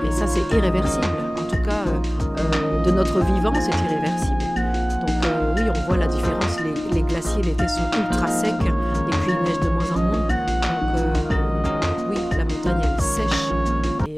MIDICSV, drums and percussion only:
0, 0, Header, 1, 3, 480
1, 0, Start_track
1, 0, Tempo, 674157
1, 365, Time_signature, 4, 2, 24, 8
1, 10011, End_track
2, 0, Start_track
2, 0, Title_t, "Djembe"
2, 6493, Note_on_c, 9, 63, 59
2, 6564, Note_off_c, 9, 63, 0
2, 6733, Note_on_c, 9, 62, 71
2, 6804, Note_off_c, 9, 62, 0
2, 7077, Note_on_c, 9, 62, 50
2, 7149, Note_off_c, 9, 62, 0
2, 7208, Note_on_c, 9, 63, 75
2, 7280, Note_off_c, 9, 63, 0
2, 7326, Note_on_c, 9, 64, 80
2, 7329, Note_on_c, 9, 62, 49
2, 7397, Note_off_c, 9, 64, 0
2, 7400, Note_off_c, 9, 62, 0
2, 7934, Note_on_c, 9, 63, 59
2, 7935, Note_on_c, 9, 62, 66
2, 7938, Note_on_c, 9, 64, 79
2, 8006, Note_off_c, 9, 63, 0
2, 8007, Note_off_c, 9, 62, 0
2, 8009, Note_off_c, 9, 64, 0
2, 8417, Note_on_c, 9, 63, 67
2, 8488, Note_off_c, 9, 63, 0
2, 8656, Note_on_c, 9, 62, 73
2, 8727, Note_off_c, 9, 62, 0
2, 9138, Note_on_c, 9, 64, 94
2, 9139, Note_on_c, 9, 62, 64
2, 9209, Note_off_c, 9, 64, 0
2, 9210, Note_off_c, 9, 62, 0
2, 9246, Note_on_c, 9, 63, 77
2, 9317, Note_off_c, 9, 63, 0
2, 9618, Note_on_c, 9, 63, 61
2, 9689, Note_off_c, 9, 63, 0
2, 9854, Note_on_c, 9, 63, 58
2, 9925, Note_off_c, 9, 63, 0
2, 10011, End_track
3, 0, Start_track
3, 0, Title_t, "Drums"
3, 125, Note_on_c, 9, 82, 80
3, 196, Note_off_c, 9, 82, 0
3, 253, Note_on_c, 9, 46, 55
3, 253, Note_on_c, 9, 82, 33
3, 324, Note_off_c, 9, 46, 0
3, 324, Note_off_c, 9, 82, 0
3, 364, Note_on_c, 9, 75, 81
3, 364, Note_on_c, 9, 82, 48
3, 366, Note_on_c, 9, 36, 126
3, 435, Note_off_c, 9, 75, 0
3, 436, Note_off_c, 9, 82, 0
3, 437, Note_off_c, 9, 36, 0
3, 604, Note_on_c, 9, 82, 86
3, 606, Note_on_c, 9, 36, 61
3, 675, Note_off_c, 9, 82, 0
3, 677, Note_off_c, 9, 36, 0
3, 734, Note_on_c, 9, 39, 74
3, 734, Note_on_c, 9, 46, 53
3, 735, Note_on_c, 9, 82, 33
3, 805, Note_off_c, 9, 39, 0
3, 805, Note_off_c, 9, 46, 0
3, 806, Note_off_c, 9, 82, 0
3, 846, Note_on_c, 9, 82, 46
3, 917, Note_off_c, 9, 82, 0
3, 973, Note_on_c, 9, 46, 46
3, 974, Note_on_c, 9, 82, 33
3, 1045, Note_off_c, 9, 46, 0
3, 1045, Note_off_c, 9, 82, 0
3, 1085, Note_on_c, 9, 36, 115
3, 1085, Note_on_c, 9, 75, 71
3, 1086, Note_on_c, 9, 82, 81
3, 1156, Note_off_c, 9, 75, 0
3, 1157, Note_off_c, 9, 36, 0
3, 1157, Note_off_c, 9, 82, 0
3, 1213, Note_on_c, 9, 46, 53
3, 1214, Note_on_c, 9, 82, 33
3, 1284, Note_off_c, 9, 46, 0
3, 1285, Note_off_c, 9, 82, 0
3, 1325, Note_on_c, 9, 82, 44
3, 1396, Note_off_c, 9, 82, 0
3, 1453, Note_on_c, 9, 46, 44
3, 1525, Note_off_c, 9, 46, 0
3, 1566, Note_on_c, 9, 36, 102
3, 1566, Note_on_c, 9, 82, 84
3, 1637, Note_off_c, 9, 36, 0
3, 1637, Note_off_c, 9, 82, 0
3, 1691, Note_on_c, 9, 46, 53
3, 1691, Note_on_c, 9, 82, 34
3, 1762, Note_off_c, 9, 46, 0
3, 1763, Note_off_c, 9, 82, 0
3, 1803, Note_on_c, 9, 39, 85
3, 1803, Note_on_c, 9, 75, 77
3, 1804, Note_on_c, 9, 82, 49
3, 1874, Note_off_c, 9, 39, 0
3, 1874, Note_off_c, 9, 75, 0
3, 1875, Note_off_c, 9, 82, 0
3, 2044, Note_on_c, 9, 82, 80
3, 2115, Note_off_c, 9, 82, 0
3, 2173, Note_on_c, 9, 46, 56
3, 2174, Note_on_c, 9, 82, 35
3, 2244, Note_off_c, 9, 46, 0
3, 2245, Note_off_c, 9, 82, 0
3, 2285, Note_on_c, 9, 82, 46
3, 2286, Note_on_c, 9, 36, 121
3, 2356, Note_off_c, 9, 82, 0
3, 2357, Note_off_c, 9, 36, 0
3, 2524, Note_on_c, 9, 75, 81
3, 2525, Note_on_c, 9, 82, 86
3, 2595, Note_off_c, 9, 75, 0
3, 2596, Note_off_c, 9, 82, 0
3, 2651, Note_on_c, 9, 39, 70
3, 2651, Note_on_c, 9, 46, 49
3, 2652, Note_on_c, 9, 82, 35
3, 2722, Note_off_c, 9, 39, 0
3, 2722, Note_off_c, 9, 46, 0
3, 2723, Note_off_c, 9, 82, 0
3, 2766, Note_on_c, 9, 82, 49
3, 2837, Note_off_c, 9, 82, 0
3, 2894, Note_on_c, 9, 46, 45
3, 2894, Note_on_c, 9, 82, 34
3, 2965, Note_off_c, 9, 46, 0
3, 2966, Note_off_c, 9, 82, 0
3, 3004, Note_on_c, 9, 82, 78
3, 3006, Note_on_c, 9, 36, 115
3, 3075, Note_off_c, 9, 82, 0
3, 3078, Note_off_c, 9, 36, 0
3, 3134, Note_on_c, 9, 46, 52
3, 3135, Note_on_c, 9, 82, 33
3, 3206, Note_off_c, 9, 46, 0
3, 3206, Note_off_c, 9, 82, 0
3, 3247, Note_on_c, 9, 75, 70
3, 3248, Note_on_c, 9, 82, 49
3, 3319, Note_off_c, 9, 75, 0
3, 3319, Note_off_c, 9, 82, 0
3, 3376, Note_on_c, 9, 46, 43
3, 3448, Note_off_c, 9, 46, 0
3, 3487, Note_on_c, 9, 82, 84
3, 3558, Note_off_c, 9, 82, 0
3, 3615, Note_on_c, 9, 46, 53
3, 3616, Note_on_c, 9, 82, 34
3, 3686, Note_off_c, 9, 46, 0
3, 3687, Note_off_c, 9, 82, 0
3, 3726, Note_on_c, 9, 39, 82
3, 3727, Note_on_c, 9, 82, 47
3, 3797, Note_off_c, 9, 39, 0
3, 3798, Note_off_c, 9, 82, 0
3, 3965, Note_on_c, 9, 75, 79
3, 3966, Note_on_c, 9, 82, 80
3, 4036, Note_off_c, 9, 75, 0
3, 4037, Note_off_c, 9, 82, 0
3, 4094, Note_on_c, 9, 46, 55
3, 4094, Note_on_c, 9, 82, 33
3, 4165, Note_off_c, 9, 46, 0
3, 4165, Note_off_c, 9, 82, 0
3, 4205, Note_on_c, 9, 36, 126
3, 4207, Note_on_c, 9, 82, 48
3, 4276, Note_off_c, 9, 36, 0
3, 4278, Note_off_c, 9, 82, 0
3, 4336, Note_on_c, 9, 82, 31
3, 4407, Note_off_c, 9, 82, 0
3, 4445, Note_on_c, 9, 36, 63
3, 4445, Note_on_c, 9, 82, 90
3, 4517, Note_off_c, 9, 36, 0
3, 4517, Note_off_c, 9, 82, 0
3, 4572, Note_on_c, 9, 39, 77
3, 4572, Note_on_c, 9, 46, 49
3, 4573, Note_on_c, 9, 82, 32
3, 4643, Note_off_c, 9, 39, 0
3, 4643, Note_off_c, 9, 46, 0
3, 4644, Note_off_c, 9, 82, 0
3, 4684, Note_on_c, 9, 75, 77
3, 4685, Note_on_c, 9, 82, 46
3, 4755, Note_off_c, 9, 75, 0
3, 4756, Note_off_c, 9, 82, 0
3, 4813, Note_on_c, 9, 46, 41
3, 4813, Note_on_c, 9, 82, 33
3, 4884, Note_off_c, 9, 46, 0
3, 4885, Note_off_c, 9, 82, 0
3, 4925, Note_on_c, 9, 36, 111
3, 4925, Note_on_c, 9, 82, 78
3, 4997, Note_off_c, 9, 36, 0
3, 4997, Note_off_c, 9, 82, 0
3, 5053, Note_on_c, 9, 46, 52
3, 5054, Note_on_c, 9, 82, 35
3, 5124, Note_off_c, 9, 46, 0
3, 5125, Note_off_c, 9, 82, 0
3, 5165, Note_on_c, 9, 82, 46
3, 5236, Note_off_c, 9, 82, 0
3, 5291, Note_on_c, 9, 46, 42
3, 5363, Note_off_c, 9, 46, 0
3, 5403, Note_on_c, 9, 75, 72
3, 5403, Note_on_c, 9, 82, 85
3, 5406, Note_on_c, 9, 36, 110
3, 5474, Note_off_c, 9, 75, 0
3, 5475, Note_off_c, 9, 82, 0
3, 5477, Note_off_c, 9, 36, 0
3, 5534, Note_on_c, 9, 46, 49
3, 5535, Note_on_c, 9, 82, 36
3, 5606, Note_off_c, 9, 46, 0
3, 5606, Note_off_c, 9, 82, 0
3, 5646, Note_on_c, 9, 39, 78
3, 5646, Note_on_c, 9, 82, 47
3, 5717, Note_off_c, 9, 39, 0
3, 5718, Note_off_c, 9, 82, 0
3, 5887, Note_on_c, 9, 82, 76
3, 5958, Note_off_c, 9, 82, 0
3, 6016, Note_on_c, 9, 46, 51
3, 6017, Note_on_c, 9, 82, 37
3, 6087, Note_off_c, 9, 46, 0
3, 6088, Note_off_c, 9, 82, 0
3, 6126, Note_on_c, 9, 36, 127
3, 6127, Note_on_c, 9, 82, 44
3, 6197, Note_off_c, 9, 36, 0
3, 6198, Note_off_c, 9, 82, 0
3, 6368, Note_on_c, 9, 82, 77
3, 6439, Note_off_c, 9, 82, 0
3, 6497, Note_on_c, 9, 39, 67
3, 6497, Note_on_c, 9, 46, 46
3, 6498, Note_on_c, 9, 82, 29
3, 6568, Note_off_c, 9, 39, 0
3, 6568, Note_off_c, 9, 46, 0
3, 6569, Note_off_c, 9, 82, 0
3, 6610, Note_on_c, 9, 75, 79
3, 6610, Note_on_c, 9, 82, 45
3, 6681, Note_off_c, 9, 75, 0
3, 6681, Note_off_c, 9, 82, 0
3, 6736, Note_on_c, 9, 46, 43
3, 6737, Note_on_c, 9, 82, 32
3, 6807, Note_off_c, 9, 46, 0
3, 6808, Note_off_c, 9, 82, 0
3, 6846, Note_on_c, 9, 36, 105
3, 6847, Note_on_c, 9, 82, 76
3, 6917, Note_off_c, 9, 36, 0
3, 6919, Note_off_c, 9, 82, 0
3, 6978, Note_on_c, 9, 46, 51
3, 6978, Note_on_c, 9, 82, 35
3, 7049, Note_off_c, 9, 46, 0
3, 7050, Note_off_c, 9, 82, 0
3, 7089, Note_on_c, 9, 82, 42
3, 7161, Note_off_c, 9, 82, 0
3, 7218, Note_on_c, 9, 46, 39
3, 7289, Note_off_c, 9, 46, 0
3, 7330, Note_on_c, 9, 75, 76
3, 7330, Note_on_c, 9, 82, 77
3, 7401, Note_off_c, 9, 75, 0
3, 7401, Note_off_c, 9, 82, 0
3, 7459, Note_on_c, 9, 46, 51
3, 7460, Note_on_c, 9, 82, 35
3, 7530, Note_off_c, 9, 46, 0
3, 7531, Note_off_c, 9, 82, 0
3, 7569, Note_on_c, 9, 39, 79
3, 7570, Note_on_c, 9, 82, 49
3, 7640, Note_off_c, 9, 39, 0
3, 7641, Note_off_c, 9, 82, 0
3, 7808, Note_on_c, 9, 82, 81
3, 7879, Note_off_c, 9, 82, 0
3, 7937, Note_on_c, 9, 46, 54
3, 7938, Note_on_c, 9, 82, 33
3, 8009, Note_off_c, 9, 46, 0
3, 8009, Note_off_c, 9, 82, 0
3, 8046, Note_on_c, 9, 36, 125
3, 8051, Note_on_c, 9, 75, 89
3, 8052, Note_on_c, 9, 82, 44
3, 8118, Note_off_c, 9, 36, 0
3, 8122, Note_off_c, 9, 75, 0
3, 8123, Note_off_c, 9, 82, 0
3, 8286, Note_on_c, 9, 36, 55
3, 8291, Note_on_c, 9, 82, 81
3, 8357, Note_off_c, 9, 36, 0
3, 8362, Note_off_c, 9, 82, 0
3, 8419, Note_on_c, 9, 39, 66
3, 8419, Note_on_c, 9, 46, 49
3, 8420, Note_on_c, 9, 82, 33
3, 8491, Note_off_c, 9, 39, 0
3, 8491, Note_off_c, 9, 46, 0
3, 8491, Note_off_c, 9, 82, 0
3, 8529, Note_on_c, 9, 82, 45
3, 8600, Note_off_c, 9, 82, 0
3, 8658, Note_on_c, 9, 46, 49
3, 8658, Note_on_c, 9, 82, 31
3, 8729, Note_off_c, 9, 46, 0
3, 8729, Note_off_c, 9, 82, 0
3, 8766, Note_on_c, 9, 36, 106
3, 8766, Note_on_c, 9, 75, 79
3, 8767, Note_on_c, 9, 82, 77
3, 8837, Note_off_c, 9, 36, 0
3, 8837, Note_off_c, 9, 75, 0
3, 8838, Note_off_c, 9, 82, 0
3, 8897, Note_on_c, 9, 46, 53
3, 8897, Note_on_c, 9, 82, 32
3, 8968, Note_off_c, 9, 46, 0
3, 8969, Note_off_c, 9, 82, 0
3, 9007, Note_on_c, 9, 82, 45
3, 9078, Note_off_c, 9, 82, 0
3, 9136, Note_on_c, 9, 46, 44
3, 9207, Note_off_c, 9, 46, 0
3, 9246, Note_on_c, 9, 36, 104
3, 9247, Note_on_c, 9, 82, 73
3, 9317, Note_off_c, 9, 36, 0
3, 9318, Note_off_c, 9, 82, 0
3, 9376, Note_on_c, 9, 46, 52
3, 9377, Note_on_c, 9, 82, 33
3, 9447, Note_off_c, 9, 46, 0
3, 9448, Note_off_c, 9, 82, 0
3, 9486, Note_on_c, 9, 39, 79
3, 9486, Note_on_c, 9, 75, 89
3, 9487, Note_on_c, 9, 82, 44
3, 9557, Note_off_c, 9, 39, 0
3, 9557, Note_off_c, 9, 75, 0
3, 9558, Note_off_c, 9, 82, 0
3, 9725, Note_on_c, 9, 82, 80
3, 9796, Note_off_c, 9, 82, 0
3, 9852, Note_on_c, 9, 46, 56
3, 9853, Note_on_c, 9, 82, 32
3, 9923, Note_off_c, 9, 46, 0
3, 9924, Note_off_c, 9, 82, 0
3, 9965, Note_on_c, 9, 82, 44
3, 9966, Note_on_c, 9, 36, 113
3, 10011, Note_off_c, 9, 36, 0
3, 10011, Note_off_c, 9, 82, 0
3, 10011, End_track
0, 0, End_of_file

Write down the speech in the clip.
et ça, c'est irréversible. En tout cas, euh, euh, de notre vivant, c'est irréversible. Donc oui, on voit la différence. Les, glaciers l'été sont ultra secs et puis il neige de moins en moins. Donc, donc oui, la montagne, elle sèche et,